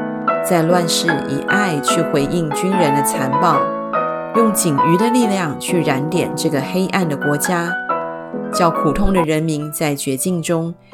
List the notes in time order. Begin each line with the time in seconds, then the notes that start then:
Already playing: D#3 A3 B3 F#5 F#6
0.28 E2 E5 E6
0.69 E3 G#3 B3
1.08 E3 G#3 B3 G#5 G#6
1.48 B2 F#5 F#6
1.88 G#3 B3 E5 E6
2.51 G#4 G#5
2.72 A2 A5
2.80 G#5
2.84 A4 A5
3.13 E3 A3 C#4
3.33 B4 B5
3.53 E3 A3 C#4 C#5 C#6
3.93 E2 D#5 D#6
4.35 A3 C#4 C#5 C#6
4.78 B4 B5
4.99 A4 A5
5.21 B2 F#4 F#5
5.68 D#3 F#3 B3
6.14 D#3 F#3 B3
6.58 F#2
7.01 F#3 B3
7.22 F#5 F#6
7.44 G#5 G#6
7.68 F#5 F#6
7.89 E2 E5 B5 E6
8.32 E3 G#3 B3
8.53 D#5 D#6
8.75 E3 G#3 B3 C#5 C#6
9.16 B2 B4 G#5 B5